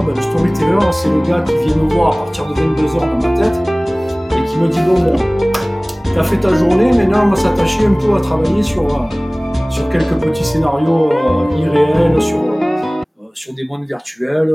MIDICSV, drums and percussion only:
0, 0, Header, 1, 2, 480
1, 0, Start_track
1, 0, Key_signature, -1, "major"
1, 0, Tempo, 436681
1, 1851, Time_signature, 4, 2, 24, 8
1, 14340, End_track
2, 0, Start_track
2, 0, Title_t, "Drums"
2, 164, Note_on_c, 9, 42, 41
2, 168, Note_on_c, 9, 82, 24
2, 274, Note_off_c, 9, 42, 0
2, 278, Note_off_c, 9, 82, 0
2, 408, Note_on_c, 9, 82, 51
2, 410, Note_on_c, 9, 42, 42
2, 518, Note_off_c, 9, 82, 0
2, 520, Note_off_c, 9, 42, 0
2, 645, Note_on_c, 9, 36, 23
2, 646, Note_on_c, 9, 82, 57
2, 648, Note_on_c, 9, 42, 38
2, 755, Note_off_c, 9, 36, 0
2, 755, Note_off_c, 9, 82, 0
2, 758, Note_off_c, 9, 42, 0
2, 883, Note_on_c, 9, 37, 61
2, 883, Note_on_c, 9, 42, 50
2, 884, Note_on_c, 9, 36, 60
2, 885, Note_on_c, 9, 82, 61
2, 993, Note_off_c, 9, 37, 0
2, 993, Note_off_c, 9, 42, 0
2, 994, Note_off_c, 9, 36, 0
2, 995, Note_off_c, 9, 82, 0
2, 1126, Note_on_c, 9, 42, 38
2, 1132, Note_on_c, 9, 82, 26
2, 1236, Note_off_c, 9, 42, 0
2, 1242, Note_off_c, 9, 82, 0
2, 1365, Note_on_c, 9, 42, 39
2, 1475, Note_off_c, 9, 42, 0
2, 1605, Note_on_c, 9, 36, 22
2, 1606, Note_on_c, 9, 37, 60
2, 1606, Note_on_c, 9, 42, 38
2, 1615, Note_on_c, 9, 82, 64
2, 1714, Note_off_c, 9, 36, 0
2, 1716, Note_off_c, 9, 37, 0
2, 1716, Note_off_c, 9, 42, 0
2, 1725, Note_off_c, 9, 82, 0
2, 1845, Note_on_c, 9, 36, 54
2, 1846, Note_on_c, 9, 42, 55
2, 1852, Note_on_c, 9, 82, 58
2, 1955, Note_off_c, 9, 36, 0
2, 1956, Note_off_c, 9, 42, 0
2, 1962, Note_off_c, 9, 82, 0
2, 2085, Note_on_c, 9, 42, 41
2, 2096, Note_on_c, 9, 82, 26
2, 2195, Note_off_c, 9, 42, 0
2, 2206, Note_off_c, 9, 82, 0
2, 2324, Note_on_c, 9, 37, 62
2, 2324, Note_on_c, 9, 42, 42
2, 2434, Note_off_c, 9, 37, 0
2, 2434, Note_off_c, 9, 42, 0
2, 2566, Note_on_c, 9, 36, 23
2, 2566, Note_on_c, 9, 42, 44
2, 2574, Note_on_c, 9, 82, 64
2, 2676, Note_off_c, 9, 36, 0
2, 2676, Note_off_c, 9, 42, 0
2, 2684, Note_off_c, 9, 82, 0
2, 2807, Note_on_c, 9, 36, 59
2, 2811, Note_on_c, 9, 42, 56
2, 2813, Note_on_c, 9, 82, 61
2, 2917, Note_off_c, 9, 36, 0
2, 2920, Note_off_c, 9, 42, 0
2, 2923, Note_off_c, 9, 82, 0
2, 3047, Note_on_c, 9, 37, 48
2, 3047, Note_on_c, 9, 42, 40
2, 3047, Note_on_c, 9, 82, 25
2, 3157, Note_off_c, 9, 37, 0
2, 3157, Note_off_c, 9, 42, 0
2, 3157, Note_off_c, 9, 82, 0
2, 3286, Note_on_c, 9, 42, 42
2, 3396, Note_off_c, 9, 42, 0
2, 3526, Note_on_c, 9, 36, 22
2, 3527, Note_on_c, 9, 42, 39
2, 3528, Note_on_c, 9, 82, 59
2, 3636, Note_off_c, 9, 36, 0
2, 3637, Note_off_c, 9, 42, 0
2, 3637, Note_off_c, 9, 82, 0
2, 3766, Note_on_c, 9, 36, 57
2, 3766, Note_on_c, 9, 37, 59
2, 3766, Note_on_c, 9, 42, 53
2, 3775, Note_on_c, 9, 82, 62
2, 3876, Note_off_c, 9, 36, 0
2, 3876, Note_off_c, 9, 37, 0
2, 3876, Note_off_c, 9, 42, 0
2, 3885, Note_off_c, 9, 82, 0
2, 4006, Note_on_c, 9, 42, 38
2, 4013, Note_on_c, 9, 82, 27
2, 4116, Note_off_c, 9, 42, 0
2, 4123, Note_off_c, 9, 82, 0
2, 4248, Note_on_c, 9, 42, 40
2, 4249, Note_on_c, 9, 82, 46
2, 4358, Note_off_c, 9, 42, 0
2, 4359, Note_off_c, 9, 82, 0
2, 4486, Note_on_c, 9, 36, 24
2, 4490, Note_on_c, 9, 82, 58
2, 4491, Note_on_c, 9, 42, 41
2, 4596, Note_off_c, 9, 36, 0
2, 4600, Note_off_c, 9, 82, 0
2, 4601, Note_off_c, 9, 42, 0
2, 4726, Note_on_c, 9, 36, 61
2, 4728, Note_on_c, 9, 37, 56
2, 4728, Note_on_c, 9, 42, 52
2, 4730, Note_on_c, 9, 82, 59
2, 4836, Note_off_c, 9, 36, 0
2, 4838, Note_off_c, 9, 37, 0
2, 4838, Note_off_c, 9, 42, 0
2, 4840, Note_off_c, 9, 82, 0
2, 4971, Note_on_c, 9, 42, 40
2, 4973, Note_on_c, 9, 82, 25
2, 5081, Note_off_c, 9, 42, 0
2, 5083, Note_off_c, 9, 82, 0
2, 5212, Note_on_c, 9, 42, 41
2, 5322, Note_off_c, 9, 42, 0
2, 5445, Note_on_c, 9, 36, 22
2, 5450, Note_on_c, 9, 37, 59
2, 5450, Note_on_c, 9, 42, 40
2, 5451, Note_on_c, 9, 82, 55
2, 5555, Note_off_c, 9, 36, 0
2, 5560, Note_off_c, 9, 37, 0
2, 5560, Note_off_c, 9, 42, 0
2, 5561, Note_off_c, 9, 82, 0
2, 5681, Note_on_c, 9, 42, 55
2, 5683, Note_on_c, 9, 36, 52
2, 5692, Note_on_c, 9, 82, 54
2, 5791, Note_off_c, 9, 42, 0
2, 5793, Note_off_c, 9, 36, 0
2, 5802, Note_off_c, 9, 82, 0
2, 5925, Note_on_c, 9, 42, 41
2, 5925, Note_on_c, 9, 82, 26
2, 6035, Note_off_c, 9, 42, 0
2, 6035, Note_off_c, 9, 82, 0
2, 6163, Note_on_c, 9, 37, 56
2, 6163, Note_on_c, 9, 42, 41
2, 6166, Note_on_c, 9, 82, 53
2, 6273, Note_off_c, 9, 37, 0
2, 6273, Note_off_c, 9, 42, 0
2, 6276, Note_off_c, 9, 82, 0
2, 6404, Note_on_c, 9, 36, 22
2, 6406, Note_on_c, 9, 42, 41
2, 6411, Note_on_c, 9, 82, 63
2, 6514, Note_off_c, 9, 36, 0
2, 6516, Note_off_c, 9, 42, 0
2, 6521, Note_off_c, 9, 82, 0
2, 6645, Note_on_c, 9, 36, 56
2, 6645, Note_on_c, 9, 42, 59
2, 6656, Note_on_c, 9, 82, 64
2, 6755, Note_off_c, 9, 36, 0
2, 6755, Note_off_c, 9, 42, 0
2, 6766, Note_off_c, 9, 82, 0
2, 6885, Note_on_c, 9, 37, 58
2, 6885, Note_on_c, 9, 42, 40
2, 6900, Note_on_c, 9, 82, 26
2, 6995, Note_off_c, 9, 37, 0
2, 6995, Note_off_c, 9, 42, 0
2, 7010, Note_off_c, 9, 82, 0
2, 7129, Note_on_c, 9, 42, 45
2, 7239, Note_off_c, 9, 42, 0
2, 7365, Note_on_c, 9, 42, 41
2, 7366, Note_on_c, 9, 36, 25
2, 7372, Note_on_c, 9, 82, 61
2, 7475, Note_off_c, 9, 42, 0
2, 7476, Note_off_c, 9, 36, 0
2, 7482, Note_off_c, 9, 82, 0
2, 7608, Note_on_c, 9, 36, 55
2, 7608, Note_on_c, 9, 82, 58
2, 7610, Note_on_c, 9, 37, 57
2, 7610, Note_on_c, 9, 42, 57
2, 7718, Note_off_c, 9, 36, 0
2, 7718, Note_off_c, 9, 82, 0
2, 7719, Note_off_c, 9, 37, 0
2, 7719, Note_off_c, 9, 42, 0
2, 7845, Note_on_c, 9, 42, 43
2, 7857, Note_on_c, 9, 82, 25
2, 7955, Note_off_c, 9, 42, 0
2, 7967, Note_off_c, 9, 82, 0
2, 8085, Note_on_c, 9, 42, 39
2, 8195, Note_off_c, 9, 42, 0
2, 8325, Note_on_c, 9, 36, 25
2, 8325, Note_on_c, 9, 42, 41
2, 8335, Note_on_c, 9, 82, 62
2, 8435, Note_off_c, 9, 36, 0
2, 8435, Note_off_c, 9, 42, 0
2, 8445, Note_off_c, 9, 82, 0
2, 8563, Note_on_c, 9, 37, 58
2, 8563, Note_on_c, 9, 42, 51
2, 8566, Note_on_c, 9, 36, 63
2, 8571, Note_on_c, 9, 82, 61
2, 8673, Note_off_c, 9, 37, 0
2, 8673, Note_off_c, 9, 42, 0
2, 8676, Note_off_c, 9, 36, 0
2, 8680, Note_off_c, 9, 82, 0
2, 8804, Note_on_c, 9, 42, 40
2, 8818, Note_on_c, 9, 82, 25
2, 8914, Note_off_c, 9, 42, 0
2, 8928, Note_off_c, 9, 82, 0
2, 9045, Note_on_c, 9, 42, 39
2, 9155, Note_off_c, 9, 42, 0
2, 9284, Note_on_c, 9, 37, 53
2, 9284, Note_on_c, 9, 42, 39
2, 9286, Note_on_c, 9, 36, 21
2, 9290, Note_on_c, 9, 82, 58
2, 9394, Note_off_c, 9, 37, 0
2, 9394, Note_off_c, 9, 42, 0
2, 9396, Note_off_c, 9, 36, 0
2, 9400, Note_off_c, 9, 82, 0
2, 9527, Note_on_c, 9, 36, 54
2, 9529, Note_on_c, 9, 42, 53
2, 9529, Note_on_c, 9, 82, 58
2, 9637, Note_off_c, 9, 36, 0
2, 9638, Note_off_c, 9, 82, 0
2, 9639, Note_off_c, 9, 42, 0
2, 9770, Note_on_c, 9, 42, 41
2, 9779, Note_on_c, 9, 82, 24
2, 9880, Note_off_c, 9, 42, 0
2, 9889, Note_off_c, 9, 82, 0
2, 10007, Note_on_c, 9, 37, 60
2, 10007, Note_on_c, 9, 42, 39
2, 10117, Note_off_c, 9, 37, 0
2, 10117, Note_off_c, 9, 42, 0
2, 10246, Note_on_c, 9, 36, 24
2, 10246, Note_on_c, 9, 42, 40
2, 10249, Note_on_c, 9, 82, 59
2, 10356, Note_off_c, 9, 36, 0
2, 10356, Note_off_c, 9, 42, 0
2, 10359, Note_off_c, 9, 82, 0
2, 10487, Note_on_c, 9, 36, 57
2, 10488, Note_on_c, 9, 82, 63
2, 10489, Note_on_c, 9, 42, 57
2, 10597, Note_off_c, 9, 36, 0
2, 10598, Note_off_c, 9, 82, 0
2, 10599, Note_off_c, 9, 42, 0
2, 10724, Note_on_c, 9, 82, 26
2, 10733, Note_on_c, 9, 37, 52
2, 10733, Note_on_c, 9, 42, 43
2, 10834, Note_off_c, 9, 82, 0
2, 10843, Note_off_c, 9, 37, 0
2, 10843, Note_off_c, 9, 42, 0
2, 10974, Note_on_c, 9, 38, 39
2, 11084, Note_off_c, 9, 38, 0
2, 11127, Note_on_c, 9, 47, 42
2, 11206, Note_on_c, 9, 82, 60
2, 11237, Note_off_c, 9, 47, 0
2, 11290, Note_on_c, 9, 43, 63
2, 11316, Note_off_c, 9, 82, 0
2, 11400, Note_off_c, 9, 43, 0
2, 14340, End_track
0, 0, End_of_file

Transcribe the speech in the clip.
Ben, le storyteller, c'est le gars qui vient me voir à partir de 22 heures dans ma tête et qui me dit bon bon, t'as fait ta journée, maintenant on va s'attacher un peu à travailler sur euh, sur quelques petits scénarios euh, irréels, sur euh, sur des mondes virtuels.